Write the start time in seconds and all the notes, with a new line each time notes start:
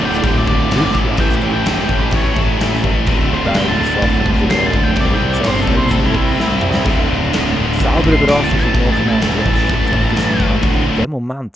0.00 D1 D2 A2 D3 A3 F4
0.04 G5
0.15 D5
0.23 D1 D2 A2 D3 G5, kick, crash
0.38 D5
0.47 D1 D2 A2 D3 D5, kick
0.71 G#1 D2 A2 D3 A3 F4, snare, crash
0.95 A1 A2 E3 A3 C#4 E4 A4, kick
1.17 A1 A2 E3 A3 G5, kick, crash
1.35 G4
1.42 A1 A2 E3 A3
1.53 G5
1.65 E1 A2 E3 A3 C#4 E4 G4, snare, crash
1.69 A4
1.84 G5
1.88 A1 A2 E3 A3, kick
2.00 G4
2.11 A1 A2 E3 A3, kick, crash
2.16 C#5
2.36 A1 A2 E3 A3 C#4 E4 A4, kick
2.59 A1 A2 E3 A3, snare, crash
2.84 A2 E3 A3, kick
3.06 D1 D2 A2 D3 A3 F4, kick, crash
3.32 D1 D2 A2 D3 C5
3.45 F5
3.54 D1 D2 A2 D3 G5, snare, crash
3.68 A5
3.76 D1 A3 F4
3.80 D2 A2 D3
4.02 D1 D2 A2 D3 A5, kick, crash
4.26 D1 D2 A2 D3, kick
4.50 D1 D2 A2 D3 A3 F4 C6, snare, crash
4.66 A5
4.71 D2 A2, kick
4.75 A2 D3
4.83 G5
4.94 C2 C3 C4 E4, kick, crash
4.98 C3 G3 C4 G4 C5 D5
5.14 G5
5.21 C2 C3 G3 C4
5.33 D5
5.43 G1 C3 G3 C4 C5, snare, crash
5.62 A4 C5
5.66 C2 C3 G3 C4 E4 G4, kick
5.77 C5
5.91 C2 C3 G3 C4 A4, kick, crash
6.06 E4
6.14 C2 C3 G3 C4, kick
6.37 C2 C3 G3 C4 E4 G4 C5, snare
6.60 C3 G3 C4, mid tom
6.74 snare
6.84 D1 D2 A2 D3 A3 F4, kick, crash
7.09 D1 D2 A2 D3
7.32 D1 D2 A2 D3, snare, crash
7.55 D2 A2 D3 A3 F4
7.59 D1
7.80 D1 D2 A2 D3, kick, crash
8.03 D1 D2 A2 D3, kick
8.12 C6
8.26 D1 D2 A2 D3 A3 F4 D6, snare, crash
8.44 A5
8.50 A1 A2 E3 A3 C#4 E4 A4, kick
8.59 A5
8.74 A1 A2 E3 A3, kick, crash
8.92 A5
8.98 A1 A2 E3 A3
9.08 A5
9.21 E1 A2 E3 A3 C#4 E4 A4, snare, crash
9.40 A5
9.45 A1 A2 E3 A3, kick
9.55 A5
9.69 A1 A2 E3 A3, kick, crash
9.91 A1 A2 E3 A3 C#4 E4 A4, kick
10.16 A1 A2 E3 A3, snare, crash
10.38 A2 E3 A3, kick
10.63 D1 D2 A2 D3 A3 F4, kick, crash
10.86 D1 D2 A2 D3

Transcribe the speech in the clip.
zu Höchstleistungen treiben. Also man kann teilweise Sachen rauslassen oder man bringt Sachen Mhm, hervor, mhm. wo man äh, selber überrascht ist im Nachhinein, oh shit, habe ich das im Moment, in dem Moment